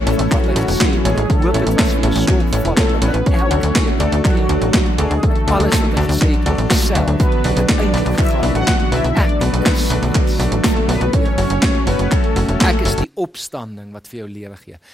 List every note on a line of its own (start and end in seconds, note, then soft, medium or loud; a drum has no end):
0.00 3.22 E3 medium
0.00 1.28 A3 medium
0.00 3.22 C#4 medium
0.07 0.16 A1 loud
0.07 0.30 A3 medium
0.07 0.53 C#4 medium
0.07 0.53 E4 medium
0.07 0.53 A4 medium
0.07 0.30 A4 loud
0.07 0.53 C#5 loud
0.07 closed hi-hat loud
0.19 0.28 A1 medium
0.19 closed hi-hat medium
0.31 1.01 F#3 medium
0.31 1.07 F#4 loud
0.31 kick loud
0.31 clap medium
0.31 closed hi-hat medium
0.44 closed hi-hat soft
0.56 0.65 A1 loud
0.56 1.02 C#4 medium
0.56 1.02 E4 medium
0.56 1.02 A4 medium
0.56 1.02 C#5 medium
0.56 closed hi-hat loud
0.68 0.77 E1 medium
0.68 closed hi-hat medium
0.81 kick loud
0.81 snare loud
0.81 clap loud
0.81 closed hi-hat medium
0.93 closed hi-hat soft
1.05 1.14 A1 medium
1.05 1.28 G#3 medium
1.05 1.20 C#4 medium
1.05 1.20 E4 medium
1.05 1.30 G#4 loud
1.05 1.20 A4 medium
1.05 1.20 C#5 loud
1.05 closed hi-hat loud
1.17 1.26 A1 medium
1.17 closed hi-hat medium
1.30 2.24 A3 medium
1.30 3.24 B3 medium
1.30 2.24 A4 loud
1.30 kick loud
1.30 closed hi-hat medium
1.42 closed hi-hat soft
1.54 1.63 A1 loud
1.54 2.00 C#4 medium
1.54 2.00 E4 medium
1.54 2.00 A4 medium
1.54 2.00 C#5 medium
1.54 closed hi-hat loud
1.67 1.75 A1 medium
1.67 closed hi-hat medium
1.79 kick loud
1.79 snare loud
1.79 clap loud
1.79 closed hi-hat medium
1.91 closed hi-hat soft
2.03 2.12 A1 loud
2.03 2.50 C#4 medium
2.03 2.50 E4 medium
2.03 2.50 A4 medium
2.03 2.50 C#5 loud
2.03 closed hi-hat loud
2.16 2.25 A1 medium
2.16 closed hi-hat medium
2.28 kick loud
2.28 clap medium
2.28 closed hi-hat medium
2.40 closed hi-hat soft
2.53 2.62 A1 medium
2.53 2.99 C#4 medium
2.53 2.99 E4 medium
2.53 2.99 A4 medium
2.53 2.99 C#5 medium
2.53 closed hi-hat medium
2.65 2.74 E1 medium
2.65 closed hi-hat medium
2.77 3.00 A3 medium
2.77 3.02 A4 loud
2.77 kick loud
2.77 snare loud
2.77 clap loud
2.77 closed hi-hat medium
2.89 closed hi-hat soft
3.02 3.11 A1 medium
3.02 3.25 B3 medium
3.02 3.17 C#4 medium
3.02 3.17 E4 medium
3.02 3.17 A4 medium
3.02 3.27 B4 loud
3.02 3.17 C#5 loud
3.02 closed hi-hat loud
3.14 3.23 A1 medium
3.14 closed hi-hat medium
3.26 11.09 D3 loud
3.26 13.04 F#3 medium
3.26 5.21 A3 medium
3.26 3.96 C#4 medium
3.26 3.96 C#5 loud
3.26 kick loud
3.26 closed hi-hat medium
3.39 closed hi-hat soft
3.51 3.60 D2 loud
3.51 3.97 D3 medium
3.51 3.97 F#4 medium
3.51 3.97 A4 medium
3.51 3.97 F#5 medium
3.51 closed hi-hat medium
3.63 3.72 D2 medium
3.63 closed hi-hat medium
3.75 kick loud
3.75 snare loud
3.75 clap loud
3.75 closed hi-hat medium
3.88 closed hi-hat soft
4.00 4.09 D2 loud
4.00 4.23 A3 medium
4.00 4.46 D4 medium
4.00 4.46 F#4 medium
4.00 4.23 A4 loud
4.00 4.46 A4 medium
4.00 4.46 D5 loud
4.00 closed hi-hat medium
4.12 4.21 D2 medium
4.12 closed hi-hat soft
4.25 4.95 F#3 medium
4.25 4.94 F#4 loud
4.25 kick loud
4.25 clap medium
4.25 closed hi-hat medium
4.37 closed hi-hat soft
4.49 4.58 D2 medium
4.49 4.96 D4 medium
4.49 4.96 F#4 medium
4.49 4.96 A4 medium
4.49 4.96 D5 medium
4.49 closed hi-hat medium
4.62 4.70 A1 medium
4.62 closed hi-hat medium
4.74 kick loud
4.74 snare loud
4.74 clap loud
4.74 closed hi-hat medium
4.86 closed hi-hat soft
4.98 5.07 D2 medium
4.98 5.22 G#3 medium
4.98 5.13 D4 medium
4.98 5.13 F#4 medium
4.98 5.24 G#4 medium
4.98 5.13 A4 medium
4.98 5.13 D5 loud
4.98 closed hi-hat medium
5.11 5.20 D2 medium
5.11 closed hi-hat soft
5.23 6.18 A3 medium
5.23 6.18 A4 loud
5.23 kick loud
5.23 closed hi-hat soft
5.35 closed hi-hat soft
5.48 5.57 D2 medium
5.48 5.94 D4 medium
5.48 5.94 F#4 medium
5.48 5.94 A4 medium
5.48 5.94 D5 medium
5.48 closed hi-hat medium
5.60 5.69 D2 medium
5.60 closed hi-hat soft
5.72 kick loud
5.72 snare loud
5.72 clap medium
5.72 closed hi-hat medium
5.85 closed hi-hat soft
5.97 6.06 D2 loud
5.97 6.43 D4 medium
5.97 6.43 F#4 medium
5.97 6.43 A4 medium
5.97 6.43 D5 loud
5.97 closed hi-hat medium
6.09 6.18 D2 medium
6.09 closed hi-hat medium
6.21 kick loud
6.21 clap medium
6.21 closed hi-hat medium
6.34 closed hi-hat soft
6.46 6.55 D2 medium
6.46 6.92 D4 medium
6.46 6.92 F#4 medium
6.46 6.92 A4 medium
6.46 6.92 D5 loud
6.46 closed hi-hat medium
6.58 6.67 A1 medium
6.58 closed hi-hat medium
6.70 kick loud
6.70 snare loud
6.70 clap medium
6.70 closed hi-hat medium
6.83 closed hi-hat soft
6.95 7.04 D2 medium
6.95 7.41 D4 medium
6.95 7.41 F#4 medium
6.95 7.41 B4 medium
6.95 7.41 E5 medium
6.95 closed hi-hat medium
7.08 7.16 D2 medium
7.08 closed hi-hat soft
7.19 9.14 B3 medium
7.19 7.66 B3 medium
7.19 7.66 B4 loud
7.19 kick loud
7.19 closed hi-hat soft
7.32 closed hi-hat soft
7.44 7.53 B1 loud
7.44 7.91 D4 medium
7.44 7.91 F#4 medium
7.44 7.91 B4 medium
7.44 7.91 D5 medium
7.44 open hi-hat loud
7.57 7.66 B1 medium
7.57 closed hi-hat medium
7.69 8.15 D4 medium
7.69 8.15 D5 medium
7.69 kick loud
7.69 snare loud
7.69 clap medium
7.69 closed hi-hat medium
7.81 closed hi-hat soft
7.93 8.02 B1 loud
7.93 8.40 D4 medium
7.93 8.40 F#4 medium
7.93 8.40 B4 medium
7.93 8.40 D5 loud
7.93 open hi-hat loud
8.06 8.15 B1 medium
8.06 closed hi-hat soft
8.18 8.53 E4 medium
8.18 8.56 E5 loud
8.18 kick loud
8.18 clap medium
8.18 closed hi-hat medium
8.31 closed hi-hat soft
8.43 8.52 B1 medium
8.43 8.89 D4 medium
8.43 8.89 F#4 medium
8.43 8.89 B4 medium
8.43 8.89 D5 medium
8.43 open hi-hat loud
8.55 8.64 A1 medium
8.55 8.90 F#4 medium
8.55 8.93 F#5 loud
8.55 closed hi-hat medium
8.67 kick loud
8.67 snare loud
8.67 clap medium
8.67 closed hi-hat medium
8.80 closed hi-hat soft
8.92 9.01 B1 medium
8.92 9.07 D4 medium
8.92 9.15 E4 medium
8.92 9.07 F#4 medium
8.92 9.07 B4 medium
8.92 9.07 D5 loud
8.92 9.17 E5 loud
8.92 open hi-hat loud
9.04 9.13 B1 medium
9.04 closed hi-hat soft
9.17 13.04 A3 medium
9.17 9.40 D4 medium
9.17 9.42 D5 loud
9.17 kick loud
9.17 closed hi-hat medium
9.29 closed hi-hat soft
9.41 9.50 B1 medium
9.41 10.36 B3 medium
9.41 9.87 D4 medium
9.41 9.87 F#4 medium
9.41 9.87 B4 medium
9.41 10.36 B4 medium
9.41 9.87 D5 medium
9.41 open hi-hat loud
9.53 9.62 B1 medium
9.53 closed hi-hat soft
9.66 kick loud
9.66 snare loud
9.66 clap medium
9.66 closed hi-hat medium
9.78 closed hi-hat soft
9.90 9.99 B1 loud
9.90 10.37 D4 medium
9.90 10.37 F#4 medium
9.90 10.37 B4 medium
9.90 10.37 D5 loud
9.90 open hi-hat loud
10.03 10.11 B1 medium
10.03 closed hi-hat medium
10.15 kick loud
10.15 clap medium
10.15 closed hi-hat medium
10.27 closed hi-hat soft
10.39 10.48 B1 medium
10.39 10.86 D4 medium
10.39 10.86 F#4 medium
10.39 10.86 B4 medium
10.39 10.86 D5 medium
10.39 open hi-hat loud
10.52 10.61 A1 medium
10.52 closed hi-hat medium
10.64 10.87 A3 medium
10.64 10.89 A4 loud
10.64 kick loud
10.64 snare loud
10.64 clap medium
10.64 closed hi-hat medium
10.77 closed hi-hat soft
10.89 10.98 B1 medium
10.89 11.12 B3 medium
10.89 11.04 D4 medium
10.89 11.04 F#4 medium
10.89 11.04 B4 medium
10.89 11.12 B4 loud
10.89 11.04 D5 loud
10.89 open hi-hat loud
11.01 11.10 B1 medium
11.01 closed hi-hat medium
11.13 13.04 C#4 medium
11.13 11.84 C#4 loud
11.13 11.89 C#5 loud
11.13 kick loud
11.13 closed hi-hat medium
11.26 closed hi-hat soft
11.38 11.47 F#1 loud
11.38 11.84 C#4 medium
11.38 11.84 F#4 medium
11.38 11.84 A4 medium
11.38 11.84 C#5 medium
11.38 open hi-hat loud
11.50 11.59 F#1 medium
11.50 closed hi-hat medium
11.62 kick loud
11.62 snare loud
11.62 clap medium
11.62 closed hi-hat medium
11.75 closed hi-hat soft
11.87 11.96 F#1 medium
11.87 12.10 B3 medium
11.87 12.33 C#4 medium
11.87 12.33 F#4 medium
11.87 12.33 A4 medium
11.87 12.12 B4 loud
11.87 12.33 C#5 loud
11.87 open hi-hat loud
11.99 12.08 F#1 medium
11.99 closed hi-hat medium
12.12 13.04 A3 medium
12.12 13.04 A4 loud
12.12 kick loud
12.12 clap medium
12.12 closed hi-hat medium
12.24 closed hi-hat soft
12.36 12.45 F#1 loud
12.36 12.82 C#4 medium
12.36 12.82 F#4 medium
12.36 12.82 A4 medium
12.36 12.82 C#5 medium
12.36 open hi-hat loud
12.48 12.57 E1 medium
12.48 closed hi-hat medium
12.61 kick loud
12.61 snare loud
12.61 clap loud
12.61 closed hi-hat medium
12.73 closed hi-hat soft
12.85 12.94 F#1 loud
12.85 13.00 C#4 medium
12.85 13.00 F#4 medium
12.85 13.00 A4 medium
12.85 13.00 C#5 loud
12.85 open hi-hat loud
12.98 13.04 F#1 medium
12.98 closed hi-hat medium